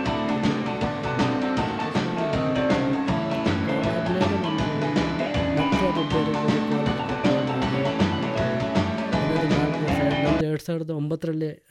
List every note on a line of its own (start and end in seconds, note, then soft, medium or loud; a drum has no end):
0.04 0.22 D2 loud
0.04 0.28 D3 medium
0.04 0.26 D3 medium
0.04 0.28 A3 medium
0.04 0.26 A3 loud
0.04 0.29 C4 medium
0.04 0.28 E4 medium
0.04 0.28 F#4 medium
0.04 0.27 A4 medium
0.04 0.20 D5 loud
0.04 0.20 F#5 medium
0.04 0.20 A5 loud
0.04 kick loud
0.04 ride medium
0.28 0.39 A2 medium
0.28 0.42 D3 medium
0.28 0.42 A3 medium
0.28 0.43 C4 medium
0.28 0.43 D4 loud
0.28 0.43 F#4 medium
0.28 0.43 A4 medium
0.28 0.38 D5 loud
0.28 0.38 F#5 medium
0.28 0.38 A5 loud
0.28 ride medium
0.43 0.59 B2 medium
0.43 0.66 D3 medium
0.43 0.64 D3 medium
0.43 0.66 A3 medium
0.43 0.64 A3 loud
0.43 0.67 C4 medium
0.43 0.66 F#4 medium
0.43 0.64 A4 medium
0.43 0.57 D5 medium
0.43 0.57 F#5 medium
0.43 0.58 A5 medium
0.43 snare loud
0.43 ride medium
0.65 0.80 D3 medium
0.65 0.80 A3 medium
0.65 0.81 C4 medium
0.65 0.82 F#4 medium
0.65 0.81 A4 medium
0.65 0.75 D5 medium
0.65 0.75 F#5 medium
0.65 0.75 A5 loud
0.65 muted upright bass stroke medium
0.65 ride medium
0.81 1.02 D3 medium
0.81 0.97 D3 loud
0.81 1.04 A3 medium
0.81 1.02 B3 medium
0.81 1.04 C4 medium
0.81 1.04 F#4 medium
0.81 1.02 A4 medium
0.81 0.95 D5 medium
0.81 0.95 F#5 medium
0.81 0.96 A5 loud
0.81 kick loud
0.81 ride medium
1.03 1.18 D3 medium
1.03 1.18 B3 medium
1.03 1.19 C4 medium
1.03 1.20 F#4 medium
1.03 1.19 A4 medium
1.03 1.13 D5 medium
1.03 1.13 F#5 medium
1.03 1.14 A5 medium
1.03 muted upright bass stroke medium
1.03 kick medium
1.03 ride medium
1.18 1.35 B2 medium
1.18 1.39 D3 medium
1.18 1.42 D3 medium
1.18 1.42 A3 medium
1.18 1.40 C4 loud
1.18 1.42 C4 loud
1.18 1.42 F#4 loud
1.18 1.40 A4 loud
1.18 1.32 D5 loud
1.18 1.33 F#5 loud
1.18 1.33 A5 loud
1.18 snare loud
1.18 ride medium
1.41 1.55 D3 medium
1.41 1.55 C4 medium
1.41 1.57 C4 medium
1.41 1.57 F#4 medium
1.41 1.57 A4 medium
1.41 1.51 D5 medium
1.41 1.51 F#5 medium
1.41 1.51 A5 loud
1.41 muted upright bass stroke medium
1.41 ride medium
1.57 1.73 D#2 loud
1.57 1.77 D#3 medium
1.57 1.80 D#3 loud
1.57 1.80 A3 medium
1.57 1.77 A#3 loud
1.57 1.80 C4 medium
1.57 1.80 F#4 loud
1.57 1.78 A4 loud
1.57 1.71 D#5 loud
1.57 1.71 F#5 loud
1.57 1.71 A5 loud
1.57 kick loud
1.57 ride loud
1.79 1.91 A2 medium
1.79 1.93 D#3 medium
1.79 1.93 A#3 medium
1.79 1.94 C4 soft
1.79 1.95 F#4 soft
1.79 1.95 A4 medium
1.79 1.88 D#5 loud
1.79 1.89 F#5 medium
1.79 2.16 A5 loud
1.79 1.89 A5 loud
1.79 snare soft
1.79 ride medium
1.94 2.11 C3 medium
1.94 2.17 D#3 medium
1.94 2.15 D#3 medium
1.94 2.17 A3 medium
1.94 2.15 A#3 loud
1.94 2.18 C4 medium
1.94 2.18 F#4 medium
1.94 2.16 A4 medium
1.94 2.08 D#5 medium
1.94 2.08 F#5 medium
1.94 2.08 A5 medium
1.94 snare loud
1.94 ride loud
2.16 2.31 D#3 medium
2.16 2.31 A#3 medium
2.16 2.32 C4 soft
2.16 2.33 F#4 soft
2.16 2.32 A4 medium
2.16 2.26 D#5 medium
2.16 2.33 E5 medium
2.16 2.26 F#5 medium
2.16 2.26 A5 medium
2.16 muted upright bass stroke medium
2.16 ride medium
2.31 2.53 D#3 medium
2.31 2.49 D#3 loud
2.31 2.55 A3 medium
2.31 2.53 C4 medium
2.31 2.56 C4 medium
2.31 2.55 F#4 medium
2.31 2.53 A4 medium
2.31 2.46 D#5 medium
2.31 2.55 D#5 loud
2.31 2.46 F#5 medium
2.31 2.46 A5 medium
2.31 kick loud
2.31 ride medium
2.54 2.69 D#3 medium
2.54 2.69 C4 loud
2.54 2.70 C4 soft
2.54 2.70 F#4 soft
2.54 2.70 A4 medium
2.54 2.70 D5 loud
2.54 2.64 D#5 medium
2.54 2.64 F#5 medium
2.54 2.65 A5 medium
2.54 muted upright bass stroke medium
2.54 kick medium
2.54 ride medium
2.69 2.86 B1 medium
2.69 2.93 D#3 medium
2.69 2.90 D#3 medium
2.69 2.93 A3 medium
2.69 2.93 C4 medium
2.69 2.91 C#4 medium
2.69 2.93 F#4 medium
2.69 2.91 A4 loud
2.69 2.93 C5 loud
2.69 2.84 D#5 medium
2.69 2.84 F#5 medium
2.69 2.84 A5 loud
2.69 snare loud
2.69 ride medium
2.92 3.06 D#3 medium
2.92 3.07 C4 soft
2.92 3.06 C#4 medium
2.92 3.08 F#4 soft
2.92 3.07 A4 medium
2.92 3.02 D#5 medium
2.92 3.02 F#5 medium
2.92 3.02 A5 medium
2.92 ride medium
3.07 3.24 A1 loud
3.07 3.30 A2 medium
3.07 3.28 A2 medium
3.07 3.30 E3 medium
3.07 3.28 E3 loud
3.07 3.31 G3 medium
3.07 3.30 C#4 medium
3.07 3.30 E4 loud
3.07 3.30 E4 medium
3.07 3.28 A4 medium
3.07 3.21 C#5 loud
3.07 3.22 E5 medium
3.07 3.22 A5 loud
3.07 kick loud
3.07 ride medium
3.30 3.41 E2 medium
3.30 3.44 A2 medium
3.30 3.44 E3 medium
3.30 3.44 G3 soft
3.30 3.44 C#4 soft
3.30 3.45 E4 medium
3.30 3.45 E4 loud
3.30 3.45 A4 medium
3.30 3.39 C#5 loud
3.30 3.40 E5 medium
3.30 3.40 A5 loud
3.30 snare soft
3.30 ride medium
3.44 3.62 F#2 medium
3.44 3.68 A2 medium
3.44 3.66 A2 medium
3.44 3.68 E3 medium
3.44 3.66 E3 medium
3.44 3.68 G3 medium
3.44 3.68 C#4 medium
3.44 3.67 E4 medium
3.44 3.66 A4 medium
3.44 3.59 C#5 medium
3.44 3.59 E5 medium
3.44 3.60 A5 medium
3.44 snare loud
3.44 ride medium
3.67 3.81 A2 medium
3.67 3.82 E3 medium
3.67 3.81 G3 soft
3.67 3.82 C#4 soft
3.67 3.83 E4 soft
3.67 3.83 A4 medium
3.67 3.82 C5 medium
3.67 3.77 C#5 medium
3.67 3.77 E5 medium
3.67 3.78 A5 medium
3.67 ride medium
3.82 4.04 A2 medium
3.82 4.00 A2 loud
3.82 4.04 F#3 medium
3.82 4.06 G3 medium
3.82 4.06 C#4 medium
3.82 4.05 E4 medium
3.82 4.04 A4 medium
3.82 3.97 C#5 medium
3.82 4.05 E5 medium
3.82 3.97 E5 medium
3.82 3.97 A5 medium
3.82 kick loud
3.82 ride medium
4.05 4.19 A2 medium
4.05 4.19 F#3 medium
4.05 4.21 G3 soft
4.05 4.21 C#4 soft
4.05 4.21 E4 soft
4.05 4.21 A4 medium
4.05 4.15 C#5 medium
4.05 4.15 E5 medium
4.05 4.20 G5 loud
4.05 4.15 A5 medium
4.05 muted upright bass stroke medium
4.05 kick medium
4.05 ride medium
4.21 4.37 F#2 medium
4.21 4.41 A2 medium
4.21 4.44 A2 medium
4.21 4.44 E3 medium
4.21 4.42 G3 medium
4.21 4.44 G3 medium
4.21 4.44 C#4 medium
4.21 4.44 E4 medium
4.21 4.43 A4 medium
4.21 4.35 C#5 loud
4.21 4.35 E5 medium
4.21 4.44 A5 medium
4.21 4.35 A5 loud
4.21 snare loud
4.21 ride medium
4.43 4.57 A2 medium
4.43 4.57 G3 medium
4.43 4.59 G3 soft
4.43 4.60 C#4 soft
4.43 4.59 E4 soft
4.43 4.59 A4 soft
4.43 4.53 C#5 medium
4.43 4.53 E5 medium
4.43 4.53 A5 medium
4.43 4.80 B5 loud
4.43 ride medium
4.58 4.75 E1 loud
4.58 4.79 E2 medium
4.58 4.80 B2 medium
4.58 4.82 E3 medium
4.58 4.82 G#3 medium
4.58 4.82 D4 medium
4.58 4.82 E4 loud
4.58 4.72 B4 loud
4.58 4.80 B4 medium
4.58 4.72 E5 medium
4.58 4.73 G#5 loud
4.58 kick loud
4.58 ride medium
4.81 4.92 B1 medium
4.81 4.95 E2 medium
4.81 4.95 B2 medium
4.81 4.97 D4 soft
4.81 4.97 E4 medium
4.81 4.90 B4 loud
4.81 4.97 B4 medium
4.81 4.91 E5 medium
4.81 4.91 G#5 loud
4.81 snare soft
4.81 ride medium
4.96 5.12 C#2 loud
4.96 5.17 E2 medium
4.96 5.17 B2 medium
4.96 5.20 E3 medium
4.96 5.20 G#3 medium
4.96 5.20 D4 loud
4.96 5.20 E4 loud
4.96 5.10 B4 medium
4.96 5.19 B4 medium
4.96 5.11 E5 medium
4.96 5.11 G#5 medium
4.96 snare loud
4.96 ride medium
5.19 5.33 E2 medium
5.19 5.33 B2 medium
5.19 5.35 E4 soft
5.19 5.28 B4 medium
5.19 5.35 B4 medium
5.19 5.33 D5 medium
5.19 5.29 E5 medium
5.19 5.34 F#5 medium
5.19 5.29 G#5 medium
5.19 ride medium
5.23 5.35 D4 soft
5.34 5.50 E2 loud
5.34 5.55 E2 medium
5.34 5.55 C#3 medium
5.34 5.57 G#3 medium
5.34 5.58 D4 medium
5.34 5.59 E4 medium
5.34 5.48 B4 medium
5.34 5.57 B4 medium
5.34 5.56 D5 medium
5.34 5.48 E5 medium
5.34 5.57 F#5 loud
5.34 5.49 G#5 medium
5.34 kick loud
5.34 ride medium
5.57 5.71 E2 medium
5.57 5.71 C#3 medium
5.57 5.73 D4 soft
5.57 5.73 E4 soft
5.57 5.66 B4 medium
5.57 5.73 B4 medium
5.57 5.66 E5 medium
5.57 5.72 G5 medium
5.57 5.67 G#5 medium
5.57 5.72 B5 loud
5.57 kick medium
5.57 ride medium
5.72 5.88 C#2 medium
5.72 5.93 E2 medium
5.72 5.93 D3 loud
5.72 5.95 E3 medium
5.72 5.95 G#3 medium
5.72 5.96 D4 medium
5.72 5.96 E4 medium
5.72 5.86 B4 medium
5.72 5.94 B4 medium
5.72 5.86 E5 medium
5.72 5.94 G5 medium
5.72 5.86 G#5 loud
5.72 5.95 B5 medium
5.72 snare loud
5.72 ride medium
5.95 6.09 E2 medium
5.95 6.09 D3 medium
5.95 6.11 D4 soft
5.95 6.11 E4 soft
5.95 6.10 B4 medium
5.95 6.04 B4 medium
5.95 6.04 E5 medium
5.95 6.05 G#5 medium
5.95 6.69 C6 loud
5.95 ride medium
6.10 6.26 D2 loud
6.10 6.33 D3 medium
6.10 6.31 D3 medium
6.10 6.33 A3 medium
6.10 6.31 A3 loud
6.10 6.33 C4 medium
6.10 6.34 F#4 medium
6.10 6.32 A4 medium
6.10 6.24 D5 loud
6.10 6.24 F#5 medium
6.10 6.25 A5 loud
6.10 kick loud
6.10 ride loud
6.33 6.43 A2 medium
6.33 6.46 D3 medium
6.33 6.46 A3 medium
6.33 6.49 C4 soft
6.33 6.49 F#4 medium
6.33 6.48 A4 medium
6.33 6.42 D5 loud
6.33 6.42 F#5 medium
6.33 6.42 A5 loud
6.33 snare soft
6.33 ride medium
6.48 6.64 B2 loud
6.48 6.68 D3 medium
6.48 6.71 D3 medium
6.48 6.69 A3 loud
6.48 6.72 A3 medium
6.48 6.72 C4 medium
6.48 6.72 F#4 loud
6.48 6.70 A4 loud
6.48 6.61 D5 medium
6.48 6.62 F#5 medium
6.48 6.62 A5 medium
6.48 snare loud
6.48 ride medium
6.70 6.84 D3 medium
6.70 6.84 A3 loud
6.70 6.87 F#4 medium
6.70 6.86 A4 medium
6.70 6.80 D5 loud
6.70 6.80 F#5 medium
6.70 6.80 A5 loud
6.70 muted upright bass stroke medium
6.70 ride medium
6.74 6.86 C4 medium
6.85 7.06 D3 medium
6.85 7.02 D3 loud
6.85 7.09 A3 medium
6.85 7.06 B3 loud
6.85 7.09 C4 medium
6.85 7.09 F#4 medium
6.85 7.07 A4 medium
6.85 6.99 D5 medium
6.85 7.00 F#5 medium
6.85 6.99 F#5 loud
6.85 7.00 A5 medium
6.85 kick loud
6.85 ride medium
6.99 7.12 A5 medium
7.08 7.22 D3 medium
7.08 7.22 B3 loud
7.08 7.24 C4 soft
7.08 7.24 F#4 medium
7.08 7.24 A4 medium
7.08 7.17 D5 medium
7.08 7.18 F#5 medium
7.08 7.18 A5 medium
7.08 kick medium
7.08 ride medium
7.12 7.24 F#5 medium
7.23 7.39 B2 loud
7.23 7.44 D3 medium
7.23 7.46 D3 medium
7.23 7.47 A3 medium
7.23 7.44 C4 medium
7.23 7.47 C4 medium
7.23 7.47 F#4 medium
7.23 7.46 A4 medium
7.23 7.36 D5 loud
7.23 7.37 D5 loud
7.23 7.37 F#5 medium
7.23 7.38 A5 loud
7.23 snare loud
7.23 ride medium
7.37 7.49 F#5 loud
7.46 7.60 D3 medium
7.46 7.60 C4 medium
7.46 7.63 C4 soft
7.46 7.62 F#4 soft
7.46 7.62 A4 medium
7.46 7.55 D5 medium
7.46 7.56 F#5 medium
7.46 7.56 A5 medium
7.46 7.61 A5 medium
7.46 muted upright bass stroke medium
7.46 ride medium
7.61 7.78 A1 loud
7.61 7.82 A2 medium
7.61 7.84 A2 medium
7.61 7.82 E3 medium
7.61 7.85 E3 medium
7.61 7.85 G3 medium
7.61 7.85 C#4 medium
7.61 7.85 G4 medium
7.61 7.83 A4 medium
7.61 7.75 C#5 loud
7.61 7.75 E5 medium
7.61 7.74 F#5 loud
7.61 7.75 A5 loud
7.61 kick loud
7.61 ride medium
7.74 7.86 C#5 loud
7.84 7.94 E2 medium
7.84 7.97 A2 medium
7.84 7.98 E3 medium
7.84 7.98 G3 soft
7.84 7.99 C#4 medium
7.84 7.99 G4 medium
7.84 7.99 A4 medium
7.84 7.93 C#5 loud
7.84 7.93 E5 medium
7.84 7.99 F#5 medium
7.84 7.93 A5 loud
7.84 snare soft
7.84 ride medium
7.99 8.15 F#2 loud
7.99 8.19 A2 medium
7.99 8.22 A2 medium
7.99 8.19 E3 loud
7.99 8.22 E3 medium
7.99 8.22 G3 medium
7.99 8.22 C#4 medium
7.99 8.21 G4 loud
7.99 8.20 A4 loud
7.99 8.12 C#5 medium
7.99 8.13 E5 medium
7.99 8.11 A5 medium
7.99 8.13 A5 medium
7.99 snare loud
7.99 ride medium
8.13 8.24 F#5 loud
8.21 8.35 A2 medium
8.21 8.35 E3 medium
8.21 8.35 G3 soft
8.21 8.36 C#4 soft
8.21 8.37 G4 medium
8.21 8.36 A4 medium
8.21 8.31 C#5 medium
8.21 8.36 C#5 medium
8.21 8.31 E5 medium
8.21 8.31 A5 medium
8.21 muted upright bass stroke medium
8.21 ride medium
8.35 8.57 A2 medium
8.35 8.53 A2 loud
8.35 8.58 F#3 loud
8.35 8.59 G3 medium
8.35 8.60 C#4 medium
8.35 8.59 G4 medium
8.35 8.58 A4 medium
8.35 8.50 C#5 medium
8.35 9.09 E5 loud
8.35 8.51 E5 medium
8.35 8.51 A5 medium
8.35 kick loud
8.35 ride medium
8.59 8.73 A2 medium
8.59 8.74 F#3 medium
8.59 8.74 G3 soft
8.59 8.75 C#4 medium
8.59 8.75 G4 soft
8.59 8.74 A4 medium
8.59 8.69 C#5 medium
8.59 8.69 E5 medium
8.59 8.69 A5 medium
8.59 muted upright bass stroke medium
8.59 kick medium
8.59 ride medium
8.74 8.91 F#2 loud
8.74 8.97 A2 medium
8.74 8.95 A2 medium
8.74 8.98 E3 medium
8.74 8.98 G3 medium
8.74 8.96 G3 medium
8.74 8.98 C#4 medium
8.74 8.97 G4 medium
8.74 8.96 A4 loud
8.74 8.88 C#5 loud
8.74 8.88 E5 medium
8.74 8.89 A5 loud
8.74 snare loud
8.74 ride loud
8.97 9.11 A2 medium
8.97 9.11 G3 medium
8.97 9.12 G3 medium
8.97 9.12 C#4 medium
8.97 9.13 G4 medium
8.97 9.12 A4 medium
8.97 9.06 C#5 medium
8.97 9.07 E5 medium
8.97 9.07 A5 loud
8.97 ride medium
9.12 9.29 E1 loud
9.12 9.33 E2 medium
9.12 9.33 B2 loud
9.12 9.35 E3 loud
9.12 9.35 G#3 medium
9.12 9.35 D4 loud
9.12 9.35 E4 loud
9.12 9.26 B4 loud
9.12 9.34 B4 loud
9.12 9.26 E5 loud
9.12 9.26 G#5 loud
9.12 kick loud
9.12 ride medium
9.35 9.46 B1 medium
9.35 9.49 E2 medium
9.35 9.49 B2 medium
9.35 9.49 D4 medium
9.35 9.49 E4 medium
9.35 9.49 B4 medium
9.35 9.44 B4 loud
9.35 9.44 E5 loud
9.35 9.44 G#5 loud
9.35 snare soft
9.35 ride medium
9.49 9.66 C#2 loud
9.49 9.71 E2 loud
9.49 9.71 B2 loud
9.49 9.72 E3 medium
9.49 9.72 G#3 loud
9.49 9.73 D4 loud
9.49 9.72 E4 loud
9.49 9.64 B4 medium
9.49 9.71 B4 loud
9.49 9.64 E5 medium
9.49 9.64 G#5 loud
9.49 snare loud
9.49 ride medium
9.72 9.86 E2 medium
9.72 9.87 B2 medium
9.72 9.87 D4 medium
9.72 9.88 E4 medium
9.72 9.87 B4 medium
9.72 9.82 B4 medium
9.72 9.82 E5 medium
9.72 9.82 G#5 loud
9.72 ride medium
9.87 10.08 E2 medium
9.87 10.04 E2 loud
9.87 10.09 C#3 loud
9.87 10.10 G#3 medium
9.87 10.11 D4 medium
9.87 10.11 E4 medium
9.87 10.01 B4 medium
9.87 10.09 B4 medium
9.87 10.09 D5 medium
9.87 10.01 E5 medium
9.87 10.09 G5 loud
9.87 10.02 G#5 medium
9.87 kick loud
9.87 ride medium
10.10 10.24 E2 medium
10.10 10.24 C#3 medium
10.10 10.25 D4 soft
10.10 10.26 E4 medium
10.10 10.20 B4 medium
10.10 10.26 B4 medium
10.10 10.25 D5 medium
10.10 10.20 E5 medium
10.10 10.26 G5 loud
10.10 10.20 G#5 medium
10.10 muted upright bass stroke medium
10.10 kick medium
10.10 ride medium
10.24 10.41 C#2 medium
10.24 10.41 E2 medium
10.24 10.41 D3 loud
10.24 10.41 E3 medium
10.24 10.41 G#3 medium
10.24 10.41 D4 medium
10.24 10.41 E4 medium
10.24 10.39 B4 loud
10.24 10.41 B4 medium
10.24 10.39 E5 medium
10.24 10.41 E5 medium
10.24 10.39 G#5 loud
10.24 snare medium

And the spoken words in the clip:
ಇದ್ದಿರಲ್ಲ. ಹ್ಞೂ ಅದಕ್ಕೋಸ್ಕರ ನಾನು ಮತ್ತು ಅದೇ ಕಾವ ಕಾವಾದ ಮೇಲೆ ನಂದು ಮತ್ತೆ ಅದು ಬೇರೆ ಬೇರೆ ಕಾಲೇಜಿಗೆ ಅಪ್ಲೈ ಮಾಡಿ, ಅಂದರೆ ಒಂದದೇ ನಾಲ್ಕು ವರ್ಷ, ಎರಡು ನಂದು ಎರಡು ಸಾವಿರದ ಒಂಬತ್ತರಲ್ಲಿ